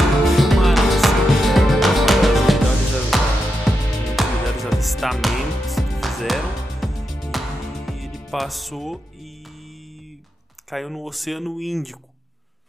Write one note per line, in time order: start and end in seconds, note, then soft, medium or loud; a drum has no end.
0.00 0.22 F3 medium
0.00 0.22 A3 medium
0.00 0.22 D4 medium
0.00 0.49 A4 medium
0.00 0.22 C5 medium
0.00 0.49 D5 medium
0.00 0.49 F5 medium
0.00 2.57 D6 medium
0.11 0.21 D2 medium
0.11 0.16 C3 loud
0.11 0.47 F4 medium
0.11 0.47 A4 loud
0.11 closed hi-hat soft
0.11 tambourine soft
0.25 0.35 D2 medium
0.25 0.33 D3 medium
0.25 0.74 G3 medium
0.25 0.74 A#3 medium
0.25 0.74 D4 medium
0.25 0.74 A4 medium
0.25 open hi-hat loud
0.37 0.48 D2 medium
0.37 0.43 F3 medium
0.37 closed hi-hat medium
0.37 high tom medium
0.37 tambourine medium
0.51 0.61 G1 loud
0.51 0.59 G3 loud
0.51 0.98 A#3 medium
0.51 0.98 G4 loud
0.51 2.59 G5 medium
0.51 2.59 A5 medium
0.51 kick loud
0.51 closed hi-hat medium
0.51 tambourine soft
0.64 0.74 G1 medium
0.64 0.69 F3 loud
0.64 closed hi-hat soft
0.64 tambourine soft
0.77 0.87 G1 medium
0.77 1.27 G3 medium
0.77 0.85 A3 medium
0.77 1.27 A#3 medium
0.77 1.27 D4 medium
0.77 1.27 A4 loud
0.77 clap medium
0.77 open hi-hat loud
0.90 1.00 G1 medium
0.90 0.95 A#3 medium
0.90 closed hi-hat medium
0.90 tambourine medium
1.03 1.14 F1 loud
1.03 1.12 G3 loud
1.03 1.39 G4 medium
1.03 1.39 A#4 loud
1.03 kick loud
1.03 clap loud
1.03 closed hi-hat medium
1.17 1.27 G1 medium
1.17 1.22 F3 loud
1.17 closed hi-hat soft
1.17 tambourine soft
1.29 1.40 G1 medium
1.29 1.40 G3 medium
1.29 1.38 A3 medium
1.29 1.40 A#3 medium
1.29 1.40 D4 medium
1.29 1.40 A4 medium
1.29 open hi-hat loud
1.29 high tom medium
1.43 1.53 G1 medium
1.43 1.79 G3 medium
1.43 1.48 A#3 medium
1.43 1.79 A#3 medium
1.43 1.79 D4 medium
1.43 1.79 A4 loud
1.43 1.90 A4 medium
1.43 1.90 C5 loud
1.43 closed hi-hat medium
1.43 tambourine medium
1.56 1.66 D2 loud
1.56 1.64 G3 loud
1.56 kick loud
1.56 closed hi-hat medium
1.56 tambourine medium
1.69 1.79 G1 medium
1.69 1.74 F3 loud
1.69 closed hi-hat medium
1.69 high tom medium
1.69 tambourine soft
1.83 1.93 G1 loud
1.83 1.91 F3 medium
1.83 2.32 G3 medium
1.83 2.32 A#3 medium
1.83 2.32 D4 medium
1.83 2.32 A#4 medium
1.83 clap medium
1.83 open hi-hat loud
1.95 2.06 G1 medium
1.95 2.04 G2 medium
1.95 2.19 A#4 medium
1.95 2.19 D5 medium
1.95 closed hi-hat medium
1.95 tambourine medium
2.09 2.19 G1 loud
2.09 2.17 G3 medium
2.09 kick loud
2.09 snare medium
2.09 clap loud
2.09 closed hi-hat medium
2.22 2.32 G1 medium
2.22 2.30 A3 medium
2.22 2.57 A#4 medium
2.22 2.57 D5 loud
2.22 snare medium
2.22 closed hi-hat soft
2.22 tambourine soft
2.35 2.45 G1 medium
2.35 2.85 A3 medium
2.35 2.85 C4 medium
2.35 2.85 D#4 medium
2.35 2.47 G4 medium
2.35 2.85 C5 medium
2.35 open hi-hat loud
2.48 2.58 G1 medium
2.48 2.56 D4 medium
2.48 snare medium
2.48 closed hi-hat medium
2.48 high tom medium
2.48 tambourine medium
2.61 2.72 A1 loud
2.61 4.70 D#4 medium
2.61 4.70 A4 medium
2.61 6.79 C5 medium
2.61 kick loud
2.61 closed hi-hat medium
2.61 downlifter medium
2.74 2.85 A1 medium
2.74 closed hi-hat soft
2.87 2.98 A1 medium
2.87 closed hi-hat medium
3.01 3.11 A1 medium
3.01 closed hi-hat medium
3.14 3.24 G1 loud
3.14 kick loud
3.14 clap loud
3.14 closed hi-hat medium
3.27 3.37 A1 medium
3.27 closed hi-hat medium
3.40 3.50 A1 medium
3.40 closed hi-hat medium
3.53 3.64 A1 medium
3.53 closed hi-hat medium
3.67 3.77 A1 loud
3.67 kick loud
3.67 closed hi-hat medium
3.80 3.90 A1 medium
3.80 closed hi-hat medium
3.93 4.03 A1 medium
3.93 closed hi-hat medium
4.06 4.16 A1 medium
4.06 closed hi-hat medium
4.19 4.29 A1 medium
4.19 kick loud
4.19 clap loud
4.19 closed hi-hat medium
4.32 4.43 A1 medium
4.46 4.56 A1 medium
4.46 closed hi-hat medium
4.59 4.69 A1 medium
4.59 closed hi-hat medium
4.72 4.82 C2 loud
4.72 6.81 D4 medium
4.72 6.81 G4 medium
4.72 kick loud
4.72 closed hi-hat medium
4.85 4.95 C2 medium
4.85 closed hi-hat soft
4.98 5.08 C2 medium
4.98 closed hi-hat medium
5.11 5.21 C2 medium
5.11 closed hi-hat medium
5.25 5.35 A#1 loud
5.25 kick loud
5.25 clap loud
5.25 closed hi-hat medium
5.38 5.48 C2 medium
5.38 closed hi-hat medium
5.51 5.61 C2 medium
5.51 closed hi-hat medium
5.63 5.74 C2 medium
5.63 closed hi-hat medium
5.77 5.87 C2 loud
5.77 kick loud
5.77 closed hi-hat medium
5.90 6.00 C2 medium
5.90 closed hi-hat medium
6.03 6.14 C2 medium
6.03 clap medium
6.03 closed hi-hat medium
6.17 6.27 C2 medium
6.17 closed hi-hat medium
6.30 6.40 C2 loud
6.30 kick loud
6.30 clap loud
6.30 closed hi-hat medium
6.43 6.53 C2 medium
6.56 6.66 C2 medium
6.56 closed hi-hat medium
6.70 6.79 C2 medium
6.70 closed hi-hat medium
6.82 6.93 D2 loud
6.82 11.00 D4 medium
6.82 8.91 F4 medium
6.82 11.00 A4 medium
6.82 kick loud
6.82 closed hi-hat medium
6.96 7.06 D2 medium
6.96 closed hi-hat medium
7.08 7.19 D2 medium
7.08 closed hi-hat medium
7.22 7.32 D2 medium
7.22 closed hi-hat medium
7.35 7.45 C2 loud
7.35 kick loud
7.35 clap loud
7.35 closed hi-hat medium
7.48 7.58 D2 medium
7.48 closed hi-hat medium
7.62 7.72 D2 medium
7.62 closed hi-hat medium
7.75 7.85 D2 medium
7.75 closed hi-hat medium
7.88 7.98 D2 loud
7.88 kick loud
7.88 closed hi-hat medium
8.01 8.11 D2 medium
8.01 closed hi-hat medium
8.14 8.24 D2 medium
8.14 closed hi-hat medium
8.28 8.37 D2 medium
8.28 closed hi-hat medium
8.41 8.51 D2 loud
8.41 kick loud
8.41 clap loud
8.41 closed hi-hat medium
8.54 8.64 D2 medium
8.67 8.77 D2 medium
8.67 closed hi-hat medium
8.80 8.90 D2 medium
8.80 closed hi-hat medium
8.93 9.03 G1 medium
8.93 11.02 G3 medium
8.93 11.02 A3 medium
8.93 11.02 A#3 medium
8.93 kick loud
8.93 closed hi-hat medium
9.06 9.16 G1 medium
9.06 closed hi-hat soft
9.20 9.30 G1 medium
9.20 closed hi-hat medium
9.33 9.43 G1 medium
9.33 closed hi-hat medium
9.45 9.56 F1 loud
9.45 kick loud
9.45 clap loud
9.45 closed hi-hat medium
9.59 9.69 G1 medium
9.59 closed hi-hat medium
9.72 9.82 G1 medium
9.72 closed hi-hat medium
9.85 9.95 G1 medium
9.85 closed hi-hat medium
9.98 10.08 G1 loud
9.98 kick loud
9.98 closed hi-hat medium
10.11 10.22 G1 medium
10.11 closed hi-hat soft
10.24 10.35 G1 medium
10.24 clap medium
10.24 closed hi-hat medium
10.38 10.48 G1 medium
10.38 closed hi-hat medium
10.50 10.61 G1 medium
10.50 kick loud
10.50 clap loud
10.50 closed hi-hat medium
10.64 10.74 G1 medium
10.77 10.87 G1 medium
10.77 closed hi-hat medium
10.91 11.01 G1 medium
10.91 closed hi-hat medium